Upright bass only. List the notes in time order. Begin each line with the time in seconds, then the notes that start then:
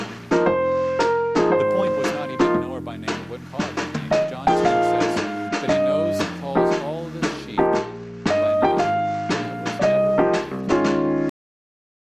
Already playing: A#1
0.46 F1
1.50 G#1
2.54 F1
3.59 F1
4.10 F2
4.63 A#2
5.16 G#2
5.51 muted upright bass stroke
5.68 G2
6.19 F2
6.71 D#2
7.22 C#2
7.73 A#1
8.25 G1
8.77 G#1
9.29 A#1
9.81 C2
10.33 C#2
10.51 C2
10.67 G#1
10.85 D#2